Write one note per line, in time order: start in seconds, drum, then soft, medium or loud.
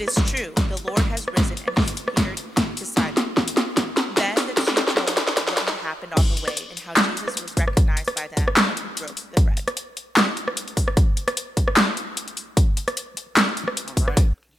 0.08 cross-stick medium
0.17 kick loud
0.17 snare medium
0.28 closed hi-hat medium
0.37 closed hi-hat medium
0.57 kick loud
0.57 snare medium
0.57 closed hi-hat medium
0.77 closed hi-hat medium
0.88 cross-stick soft
0.97 kick loud
0.97 snare medium
0.97 closed hi-hat medium
1.17 open hi-hat loud
1.28 cross-stick soft
1.37 kick medium
1.37 snare medium
1.37 closed hi-hat medium
1.57 closed hi-hat medium
1.68 cross-stick medium
1.77 kick loud
1.77 snare medium
1.88 closed hi-hat medium
1.97 closed hi-hat medium
2.08 cross-stick medium
2.17 kick loud
2.17 snare medium
2.17 closed hi-hat medium
2.37 closed hi-hat medium
2.57 kick medium
2.57 snare medium
2.57 closed hi-hat medium
2.77 open hi-hat medium
2.97 kick loud
2.97 snare medium
2.97 closed hi-hat medium
3.17 snare medium
3.17 closed hi-hat medium
3.37 kick loud
3.37 snare medium
3.48 closed hi-hat medium
3.57 snare medium
3.57 closed hi-hat medium
3.77 kick loud
3.77 snare medium
3.77 closed hi-hat medium
3.97 snare medium
3.97 closed hi-hat soft
4.17 kick loud
4.17 snare medium
4.17 closed hi-hat medium
4.37 snare loud
4.37 open hi-hat medium
4.57 kick loud
4.57 snare medium
4.57 closed hi-hat medium
4.68 snare medium
4.77 snare loud
4.77 closed hi-hat medium
4.88 snare medium
4.97 kick loud
4.97 snare loud
5.08 snare medium
5.08 closed hi-hat medium
5.17 snare loud
5.17 closed hi-hat medium
5.28 snare medium
5.37 kick loud
5.37 snare loud
5.37 closed hi-hat medium
5.48 snare medium
5.57 snare loud
5.57 closed hi-hat soft
5.68 snare medium
6.17 kick loud
6.17 closed hi-hat medium
6.17 crash loud
6.37 closed hi-hat medium
6.48 cross-stick medium
6.48 closed hi-hat soft
6.57 closed hi-hat medium
6.77 closed hi-hat medium
6.97 snare loud
6.97 clap medium
6.97 closed hi-hat medium
7.17 closed hi-hat medium
7.28 cross-stick medium
7.37 closed hi-hat medium
7.48 closed hi-hat soft
7.57 kick medium
7.57 open hi-hat loud
7.68 cross-stick medium
7.77 kick loud
7.77 closed hi-hat medium
7.97 closed hi-hat medium
8.08 cross-stick medium
8.08 closed hi-hat soft
8.17 closed hi-hat medium
8.37 kick medium
8.37 closed hi-hat medium
8.48 cross-stick medium
8.57 snare loud
8.57 clap medium
8.57 closed hi-hat medium
8.77 closed hi-hat medium
8.97 closed hi-hat medium
9.08 closed hi-hat soft
9.17 open hi-hat medium
9.37 kick loud
9.37 closed hi-hat medium
9.57 closed hi-hat medium
9.68 cross-stick medium
9.68 closed hi-hat soft
9.77 closed hi-hat medium
9.97 closed hi-hat medium
10.17 snare loud
10.17 clap medium
10.17 closed hi-hat medium
10.37 closed hi-hat medium
10.48 cross-stick medium
10.57 closed hi-hat medium
10.68 closed hi-hat soft
10.77 kick medium
10.77 open hi-hat medium
10.88 cross-stick medium
10.97 kick loud
10.97 closed hi-hat medium
11.17 closed hi-hat medium
11.28 cross-stick medium
11.28 closed hi-hat soft
11.37 closed hi-hat medium
11.57 kick medium
11.57 closed hi-hat medium
11.68 cross-stick medium
11.77 snare loud
11.77 clap medium
11.77 closed hi-hat medium
11.97 closed hi-hat soft
12.17 closed hi-hat medium
12.28 closed hi-hat soft
12.37 open hi-hat loud
12.57 kick loud
12.57 closed hi-hat medium
12.77 closed hi-hat medium
12.88 cross-stick medium
12.88 closed hi-hat soft
12.97 closed hi-hat medium
13.17 closed hi-hat medium
13.37 snare loud
13.37 clap medium
13.37 closed hi-hat medium
13.57 closed hi-hat soft
13.68 cross-stick medium
13.77 closed hi-hat medium
13.88 closed hi-hat soft
13.97 kick medium
13.97 open hi-hat loud
14.08 cross-stick medium
14.17 kick loud
14.17 closed hi-hat medium